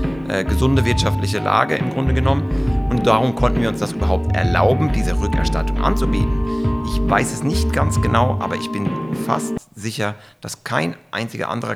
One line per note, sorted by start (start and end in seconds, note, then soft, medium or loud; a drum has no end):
0.00 2.23 C4 medium
0.00 2.23 D4 medium
0.00 2.24 F#4 medium
0.00 2.25 A4 loud
0.00 open hi-hat medium
0.00 tabla na soft
0.04 snare loud
0.29 tabla na soft
0.46 0.70 D2 medium
0.46 open hi-hat medium
0.46 tabla na medium
0.72 1.32 G2 medium
0.72 1.31 A5 medium
0.72 tabla na soft
0.91 kick medium
0.91 open hi-hat medium
0.91 tabla na medium
1.35 1.99 F#5 medium
1.35 open hi-hat medium
1.35 tabla na medium
1.61 tabla na soft
1.79 snare loud
1.79 open hi-hat medium
1.79 tabla na soft
2.05 2.21 D2 loud
2.05 snare medium
2.05 tabla na soft
2.23 2.47 G2 medium
2.23 2.63 C4 medium
2.23 2.63 D4 medium
2.23 2.64 F#4 medium
2.23 2.64 A4 loud
2.23 open hi-hat medium
2.23 tabla na medium
2.50 2.65 G1 medium
2.50 snare soft
2.50 tabla na soft
2.66 2.91 G1 medium
2.66 9.57 A3 medium
2.66 5.71 A#3 medium
2.66 5.72 D4 medium
2.66 5.73 G4 medium
2.66 9.57 A4 medium
2.66 3.31 G5 medium
2.66 kick loud
2.66 open hi-hat medium
2.66 tabla na medium
2.70 5.73 A4 loud
2.95 snare soft
3.11 open hi-hat medium
3.11 tabla na medium
3.38 3.54 G1 loud
3.38 closed hi-hat soft
3.38 tabla na soft
3.55 snare loud
3.55 open hi-hat medium
3.55 tabla na soft
3.83 snare soft
3.99 4.23 D2 loud
3.99 open hi-hat medium
3.99 tabla na medium
4.27 4.85 G2 medium
4.27 5.05 F#5 medium
4.27 tabla na soft
4.44 kick loud
4.44 open hi-hat medium
4.44 tabla na soft
4.71 snare soft
4.87 5.16 G1 medium
4.87 snare soft
4.87 open hi-hat medium
4.87 tabla na medium
5.15 5.30 D2 loud
5.15 5.72 A5 medium
5.15 tabla na soft
5.32 6.42 G1 medium
5.32 snare loud
5.32 open hi-hat medium
5.32 tabla na soft
5.58 tabla na soft
5.75 6.16 A#3 medium
5.75 6.16 D4 medium
5.75 6.17 G4 medium
5.75 6.17 A4 loud
5.75 6.59 C6 medium
5.75 open hi-hat medium
5.75 tabla na medium
6.03 snare soft
6.03 tabla na soft
6.19 9.24 A#3 medium
6.19 9.25 D4 medium
6.19 9.26 G4 medium
6.19 kick loud
6.19 open hi-hat medium
6.19 tabla na soft
6.23 9.26 A4 loud
6.47 closed hi-hat soft
6.64 7.06 C6 medium
6.64 kick medium
6.64 open hi-hat medium
6.64 tabla na medium
6.91 7.07 G1 medium
6.91 closed hi-hat soft
6.91 tabla na soft
7.08 snare loud
7.08 open hi-hat medium
7.08 tabla na soft
7.53 7.76 D2 loud
7.53 open hi-hat medium
7.53 tabla na medium
7.79 8.38 G2 medium
7.79 8.36 C6 loud
7.79 tabla na soft
7.97 kick loud
7.97 open hi-hat medium
7.97 tabla na soft
8.40 9.05 C6 loud
8.40 open hi-hat medium
8.40 tabla na medium
8.67 tabla na soft
8.84 snare loud
8.84 open hi-hat medium
8.84 tabla na soft
9.11 snare medium
9.11 tabla na soft
9.28 9.57 A#3 medium
9.28 9.57 D4 medium
9.28 9.57 G4 medium
9.28 9.57 A4 loud
9.28 open hi-hat medium
9.28 tabla na medium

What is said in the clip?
äh, gesunde wirtschaftliche Lage im Grunde genommen und darum konnten wir uns das überhaupt erlauben, diese Rückerstattung anzubieten. Ich weiß es nicht ganz genau, aber ich bin fast sicher, dass kein einziger anderer